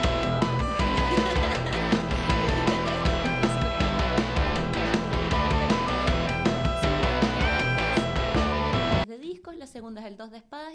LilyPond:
<<
  \new Staff \with { instrumentName = "Harmonica" } { \time 4/4 \key e \minor \tempo 4 = 159 e''4 b'8 d''8 b'2 | r2 b'8 a'8 b'8 d''8 | e''8 g''8 e''2 r4 | r2 b'8 a'8 b'8 d''8 |
e''8 g''8 e''2 r8 g''8~ | g''4 e''8 e''8 d''8 b'8 e''4 | }
  \new Staff \with { instrumentName = "Transistor combo organ" } { \time 4/4 \key e \minor <e' g' b'>2~ <e' g' b'>8 <b fis' b'>4 <e' g' b'>8~ | <e' g' b'>1~ | <e' g' b'>2~ <e' g' b'>8 <b fis' b'>4 <e' g' b'>8~ | <e' g' b'>2 <d' a' d''>4 <g' b' e''>4~ |
<g' b' e''>2~ <g' b' e''>8 <fis' b' fis''>4 <g' b' e''>8~ | <g' b' e''>2 <d' a' d''>4 <e' g' b'>4 | }
  \new Staff \with { instrumentName = "Distorted electric guitar" } { \clef bass \time 4/4 \key e \minor <e, b, e>8 <e, b,>8 <e, b,>8 r8 <g, d g>8 <b, fis b>4 <d a d'>8 | <e, b,>8 <a, e a>8 <e, b,>8 <e, b, e>8 <a, e a>8 <e, b, e>4. | <e, b, e>8 <e, b,>8 <e, b,>8 r8 <g, d g>8 <b, fis b>4 <d a d'>8 | <e, b,>8 <a, e a>8 <e, b,>8 <e, b, e>8 <d a d'>4 <e, b, e>8 <b, fis b>8 |
<e, b, e>8 <e, b,>8 <e, b,>8 r8 <g, d g>8 <b, fis b>4 <d a d'>8 | <e, b,>8 <a, e a>8 <e, b,>8 <e, b, e>8 <d a d'>4 <e, b, e>8 <b, fis b>8 | }
  \new Staff \with { instrumentName = "Analog synth bass" } { \clef bass \time 4/4 \key e \minor e,,8 e,,8 e,,8 e,,8 g,,8 b,,4 d,8 | e,,8 a,,8 r8 e,,8 a,,8 e,,4. | e,,8 e,,8 e,,8 e,,8 g,,8 b,,4 d,8 | e,,8 a,,8 e,,8 e,,8 d,4 e,,8 b,,8 |
e,,8 e,,8 e,,8 e,,8 g,,8 b,,4 d,8 | e,,8 a,,8 e,,8 e,,8 d,4 e,,8 b,,8 | }
  \new DrumStaff \with { instrumentName = "Drums" } \drummode { \time 4/4 <bd cymr>8 cymr8 <cymr sn>8 <bd cymr>8 <bd cymr>8 <bd cymr>8 <cymr sn>8 <bd cymr>8 | cymr8 cymr8 <cymr sn>8 <bd cymr>8 <bd cymr>8 <bd cymr>8 <cymr sn>8 cymr8 | <bd cymr>8 cymr8 <cymr sn>8 <bd cymr>8 <bd cymr>8 <bd cymr>8 <cymr sn>8 <bd cymr>8 | cymr8 cymr16 sn16 <cymr sn>8 <bd cymr>8 <bd cymr>8 <bd cymr>8 <cymr sn>8 cymr8 |
<bd cymr>8 cymr8 <cymr sn>8 <bd cymr>8 <bd cymr>8 <bd cymr>8 <cymr sn>8 <bd cymr>8 | cymr8 cymr8 <cymr sn>8 <bd cymr>8 <bd sn>4 toml8 tomfh8 | }
>>